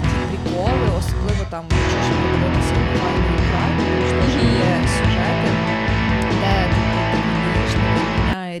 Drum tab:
CC |------------x---|x-x-x-x-x-x-x-x-|x-x-x-x-x-x-x-x-|x-x-x-x-x-x-x-x-|
HH |o---o---o-------|----------------|----------------|----------------|
SD |----o-----------|---oo-------o---|----o-------o---|----o-------o---|
BD |o-----o-o-o-o---|o-------o-o---o-|o-------o-o---o-|o-------o-o---o-|

CC |x-x-x-x-x-x-x-x-|
HH |----------------|
SD |----o-------o---|
BD |o-------o-o---o-|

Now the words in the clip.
ті приколи, особливо там, якщо ще подивитися файною крайну, там ж теж угу. є сюжети. Де, типу, такий даїшник зупиняє